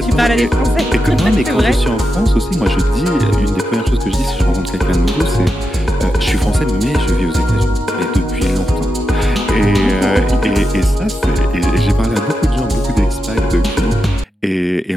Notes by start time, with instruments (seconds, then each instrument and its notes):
Already playing: tine electric piano A#3 B3 D#4 F4 F#4
0.11 log drum bass G#1, tine electric piano B3 D#4 F#4 G#4, kick, shaker
0.26 shaker
0.38 shaker
0.52 log drum bass G#1, tine electric piano B3 D#4 F#4 A#4, cross-stick, shaker
0.65 kick, shaker
0.79 snare
0.91 log drum bass F#1, tine electric piano B3 D#4 F#4 A#4, cross-stick, shaker
1.06 mid tom, shaker
1.18 log drum bass G#1, kick, snare, shaker
1.33 shaker
1.45 tine electric piano B3 D#4 F4 G#4, shaker
1.52 tine electric piano F#4
1.59 log drum bass G#1, cross-stick, shaker
1.72 log drum bass F#1, kick, shaker
1.86 cross-stick, shaker
1.98 log drum bass F#1, tine electric piano C#4 F4 G#4 A#4, open hi-hat, shaker
2.13 shaker
2.26 log drum bass F#1, kick, shaker
2.40 shaker
2.53 shaker
2.66 log drum bass F#1, tine electric piano C#4 F4 G#4 A#4, cross-stick, shaker
2.79 kick, shaker
3.06 log drum bass G#1, tine electric piano C#4 F4 G#4 A#4, shaker
3.20 mid tom, shaker
3.33 kick, shaker
3.47 shaker
3.60 cross-stick, shaker
3.73 cross-stick, shaker
3.86 log drum bass F#1, kick, shaker
4.00 tine electric piano G#5, shaker
4.13 log drum bass F1, tine electric piano C#5 A#5, open hi-hat, shaker
4.27 tine electric piano A#4 F#5, shaker
4.39 log drum bass F#1, tine electric piano C#4 F4 F#4 A#4, kick, shaker
4.54 shaker
4.67 shaker
4.80 log drum bass F#1, tine electric piano C#4 F4 F#4 G#4, cross-stick, shaker
4.93 kick, shaker
5.08 snare, shaker
5.20 log drum bass F#1, tine electric piano C#4 F4 F#4 C#5, cross-stick, shaker
5.34 mid tom, shaker
5.47 log drum bass G#1, kick, snare, shaker
5.61 shaker
5.74 log drum bass G#1, shaker
5.88 log drum bass F#1, tine electric piano C#5 A#5, cross-stick, shaker
6.01 tine electric piano G#5, kick, shaker
6.14 log drum bass F#1, cross-stick, shaker
6.27 log drum bass G#1, tine electric piano A#4 F#5, open hi-hat, shaker
6.41 log drum bass F#1, tine electric piano F#4 D#5, shaker
6.54 log drum bass G#1, tine electric piano B3 D#4 F#4 A#4, kick, shaker
6.68 shaker
6.81 shaker
6.95 log drum bass G#1, tine electric piano B3 D#4 F#4 A#4, cross-stick, shaker
7.08 kick, shaker
7.34 log drum bass A#1, tine electric piano B3 D#4 F#4 A#4, shaker
7.48 mid tom, shaker
7.61 kick, shaker
7.75 shaker
7.88 tine electric piano A#3 D#4 F#4 A#4, cross-stick, shaker
7.94 tine electric piano B3
8.02 cross-stick, shaker
8.15 log drum bass G#1, kick, shaker
8.29 shaker
8.41 log drum bass F#1, tine electric piano B3 D#4 F#4 B4, open hi-hat, shaker
8.56 shaker
8.68 log drum bass G#1, tine electric piano B3 D#4 F#4 G#4, kick, shaker
8.82 shaker
8.95 shaker
9.09 log drum bass G#1, tine electric piano B3 D#4 F#4 G#4, cross-stick, shaker
9.22 kick, shaker
9.36 snare
9.48 log drum bass F#1, tine electric piano B3 D#4 F#4 G#4 B5, cross-stick, shaker
9.63 mid tom, shaker
9.75 log drum bass G#1, tine electric piano G#5, kick, snare, shaker
9.89 shaker
10.02 tine electric piano B3 D#4 F#4 B4 F#5, shaker
10.16 log drum bass G#1, cross-stick, shaker
10.29 log drum bass F#1, tine electric piano D#5, kick, shaker
10.43 cross-stick, shaker
10.55 log drum bass F#1, tine electric piano C#4 F4 G#4 A#4, open hi-hat, shaker
10.70 shaker
10.82 log drum bass F#1, kick, shaker
10.96 shaker
11.09 shaker
11.23 log drum bass F#1, tine electric piano C#4 F4 G#4 C#5, cross-stick, shaker
11.36 kick, shaker
11.63 log drum bass G#1, tine electric piano C#4 F4 G#4 C#5, shaker
11.77 mid tom, shaker
11.89 kick, shaker
12.04 shaker
12.16 tine electric piano C#4 F4 G#4 C#5, cross-stick, shaker
12.30 cross-stick, shaker
12.43 log drum bass F#1, tine electric piano G#4 F5, kick, shaker
12.57 tine electric piano G#5, shaker
12.70 log drum bass F1, open hi-hat, shaker
12.84 tine electric piano C#5 A#5, shaker
12.97 log drum bass F#1, tine electric piano C#4 F4 F#4 A#4, kick, shaker
13.11 shaker
13.24 shaker
13.37 log drum bass F#1, tine electric piano C#4 F4 F#4 C#5, cross-stick, shaker
13.50 kick, shaker
13.65 snare, shaker
13.77 log drum bass F#1, tine electric piano C#4 F4 F#4 A#4, cross-stick, shaker
13.91 mid tom, shaker
14.04 log drum bass F#2, kick, snare, shaker
14.18 shaker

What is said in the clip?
tu parles à des Français. Et que, non, mais quand vrai. je suis en France aussi, moi je dis, une des premières choses que je dis si je rencontre quelqu'un de nouveau, c'est euh, je suis français, mais je vis aux États-Unis. Et depuis longtemps. Et, euh, et, et ça, c'est. J'ai parlé à beaucoup de gens, beaucoup d'expats depuis. Et,